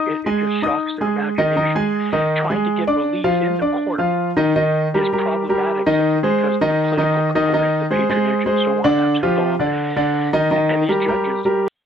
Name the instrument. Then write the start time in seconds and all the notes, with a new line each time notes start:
grand piano
Already playing: D#4 D#5 D#6
0.26 G#3 G#4 G#5
0.62 D#4 D#5 D#6
1.01 G#3 G#4 G#5
1.38 D#3 D#4 D#5
1.56 D#3 D#4 D#5
1.75 G#3 G#4 G#5
2.13 D#3 D#4 D#5
2.50 G#3 G#4 G#5
2.87 D4 D5 D6
3.24 F3 F4 F5
3.62 D4 D5 D6
3.98 F3 F4 F5
4.37 D#3 D#4 D#5
4.56 D#3 D#4 D#5
4.94 G3 G4 A#4
5.13 G3 G4 A#4
5.49 G3 G4 A#4
5.86 D#3 D#4 D#5
6.23 G#3 G#4 C5
6.61 D#3 D#4 D#5
6.97 D#3 D#4 D#5
7.35 D#3 D#4 D#5
7.53 D#3 D#4 D#5
7.90 G#3 G#4 C5
8.09 G#3 G#4 C5
8.46 G#3 G#4 C5
8.84 D3 D4 D5
9.23 F3 F4 G4
9.59 D3 D4 D5
9.96 D3 D4 D5
10.33 D#3 D#4 D#5
10.51 D#3 D#4 D#5
10.89 G3 G4 A#4
11.08 G3 G4 A#4
11.45 G3 G4 A#4